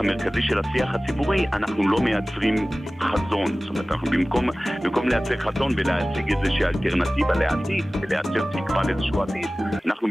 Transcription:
Already playing: upright bass G1
0.04 grand piano A3 A#3 F4 D5, high bongo, high conga, maracas
0.19 grand piano F5, high bongo, high conga, high timbale, low timbale, maracas
0.34 upright bass D2, high bongo, high conga, low conga, high timbale, claves, maracas
0.49 high bongo, high conga, maracas
0.64 grand piano A5, high bongo, high conga, high timbale, maracas
0.78 upright bass C2, grand piano G5, high bongo, low bongo, high conga, high timbale, low timbale, claves, maracas
0.93 grand piano F5, high conga, maracas
1.08 grand piano D#3 A#3 D4, high bongo, high timbale, maracas
1.23 grand piano D#5, high conga, high timbale, maracas
1.38 grand piano G5, high bongo, high conga, high timbale, low timbale, claves, maracas
1.52 upright bass F2, high bongo, maracas
1.67 grand piano G3 A3 D#4, high bongo, high conga, high timbale, claves, maracas
1.82 grand piano A5, high bongo, high conga, maracas
1.97 upright bass A#1, grand piano G5, high bongo, low bongo, high conga, high timbale, low timbale, maracas
2.12 grand piano F5, high bongo, high conga, maracas
2.27 high bongo, high conga, high timbale, claves, maracas
2.41 grand piano A3 C4 D4 F5, high bongo, high conga, maracas
2.56 grand piano A5, high bongo, high conga, high timbale, low timbale, maracas
2.71 upright bass F2, high bongo, high conga, low conga, high timbale, claves, maracas
2.86 high bongo, high conga, maracas
3.01 grand piano A3 C4 D4 C6, high bongo, high conga, high timbale, maracas
3.16 upright bass F2, grand piano A#5, high bongo, low bongo, high conga, high timbale, low timbale, claves, maracas
3.31 grand piano A5, high conga, maracas
3.46 grand piano G3 G#3 D#4, high bongo, high conga, high timbale, maracas
3.61 high conga, high timbale, maracas
3.75 high bongo, high conga, high timbale, low timbale, claves, maracas
3.91 upright bass A#1, high bongo, high conga, maracas
4.05 grand piano G#3 C4 D4, high bongo, high timbale, claves, maracas
4.21 high bongo, high conga, maracas
4.35 upright bass D#2, high bongo, low bongo, high conga, high timbale, low timbale, maracas
4.51 high bongo, high conga, maracas
4.65 grand piano F3 G3 D4 G4 D5 D#5 G5, high bongo, high conga, high timbale, claves, maracas
4.81 grand piano F4 F5, high conga, maracas
4.95 grand piano D#4 G4 A#4 D#5, high bongo, high conga, high timbale, maracas
5.10 upright bass A#1, grand piano G4 D5 D#5 G5, high conga, low conga, high timbale, claves, maracas
5.25 high bongo, high conga, maracas
5.40 high conga, high timbale, maracas
5.55 upright bass D2, high bongo, low bongo, high conga, high timbale, low timbale, claves, maracas
5.70 high conga, maracas
5.84 grand piano F3 G#3 C4 A#4 A#5, high bongo, high conga, high timbale, maracas
6.00 grand piano G#4 D5 F5 G#5, high bongo, high conga, high timbale, maracas
6.15 grand piano G4 G5, high bongo, high conga, high timbale, claves, maracas
6.30 upright bass G1, grand piano B4 F5 G5 B5, high conga, maracas
6.45 grand piano F3 B3 D4, high bongo, high conga, high timbale, claves, maracas
6.60 high bongo, high conga, high timbale, maracas
6.74 upright bass C2, high bongo, low bongo, high conga, low timbale, maracas
6.89 high bongo, high conga, high timbale, maracas
7.05 grand piano D5 D6, high bongo, high timbale, claves, maracas
7.20 grand piano C5 D#5 G5 C6, high conga, maracas
7.34 grand piano A#4 D#5 G5 A#5, high bongo, high conga, high timbale, maracas
7.49 upright bass G2, grand piano D#3 A#3 D4 D5 D6, high conga, low conga, high timbale, claves, maracas
7.65 high bongo, high conga, low conga, maracas
7.79 high conga, high timbale, maracas
7.93 upright bass G2, high bongo, low bongo, high conga, high timbale, low timbale, claves, maracas
8.09 high conga, maracas
8.23 grand piano F3 A#3 C#4 D#5 D#6, high bongo, high conga, high timbale, maracas
8.39 grand piano D5 D6, high bongo, high timbale, maracas
8.53 grand piano C#5 G5 A#5 C#6, low bongo, high conga, high timbale, claves, maracas
8.68 upright bass C2, grand piano E5 A#5 C6 E6, low bongo, high conga, high timbale, maracas
8.84 grand piano E3 A#3 D4, low bongo, high timbale, claves, maracas
8.98 low bongo, high conga, low timbale, maracas
9.12 upright bass F2, low bongo, high conga, low timbale, maracas
9.27 grand piano G5, low bongo, high conga, low timbale, maracas
9.42 grand piano G#5, high bongo, high conga, high timbale, claves, maracas
9.58 grand piano G3 G#3 D#4 G5, high conga, maracas
9.72 grand piano F5, high bongo, high conga, high timbale, maracas

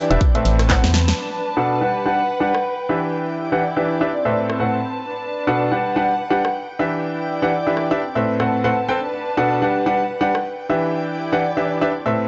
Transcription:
Already playing: string section E4 D5 G5
0.10 fm bass E1, grand piano D4 G4 B4 E5, closed hi-hat
0.20 string section C4, kick, closed hi-hat
0.35 grand piano A2 C4 A4 B4 E5, closed hi-hat
0.45 fm bass A1, open hi-hat
0.59 cross-stick, open hi-hat
0.65 string section B4 A5
0.70 grand piano A2 C4 A4 B4 F#5, kick, snare, clap, closed hi-hat
0.84 fm bass E2, snare, closed hi-hat
0.94 snare, open hi-hat
1.08 snare, closed hi-hat
1.18 string section D4
1.57 grand piano B2 D4 A4 B4 F#5
1.81 grand piano G3 D4 G4 B4 F#5
1.92 string section F#5
2.06 grand piano G3 D4 G4 B4 F#5
2.36 string section G5
2.40 grand piano G3 D4 G4 B4 F#5
2.55 cross-stick
2.89 grand piano E3 D4 G4 B4 E5, string section E4
3.45 string section D5
3.52 grand piano E3 D4 G4 B4 F#5
3.76 grand piano E3 D4 G4 B4 E5
4.01 grand piano D4 G4 B4 E5
4.11 string section C4
4.25 grand piano A2 C4 A4 B4 E5
4.50 cross-stick
4.56 string section B4 A5
4.60 grand piano A2 C4 A4 B4 F#5
5.09 string section D4
5.47 grand piano B2 D4 A4 B4 F#5
5.71 grand piano G3 D4 G4 B4 F#5
5.82 string section F#5
5.96 grand piano G3 D4 G4 B4 F#5
6.26 string section G5
6.30 grand piano G3 D4 G4 B4 F#5
6.45 cross-stick
6.79 grand piano E3 D4 G4 B4 E5, string section E4
6.97 string section D5
7.42 grand piano E3 D4 G4 B4 F#5
7.67 grand piano E3 D4 G4 B4 E5
7.77 cross-stick
7.91 grand piano D4 G4 B4 E5
8.01 string section C4
8.15 grand piano A2 C4 A4 B4 E5, string section B4
8.40 grand piano A2 C4 A4 B4 F#5, cross-stick
8.46 string section A5
8.64 grand piano A2 C4 A4 B4 F#5
8.88 grand piano C4 A4 B4 G5
8.99 string section D4
9.37 grand piano B2 D4 A4 B4 F#5
9.62 grand piano G3 D4 G4 B4 F#5
9.72 string section F#5
9.86 grand piano G3 D4 G4 B4 F#5
10.17 grand piano G3 F#5, string section G5
10.21 grand piano D4 G4 B4
10.35 cross-stick
10.70 grand piano E3 D4 G4 B4 E5, string section E4
10.97 string section D5
11.32 grand piano E3 D4 G4 B4 F#5
11.57 grand piano E3 D4 G4 B4 E5
11.81 grand piano D4 G4 B4 E5
11.91 string section C4
12.04 grand piano A2 C4 A4 B4 E5, string section B4

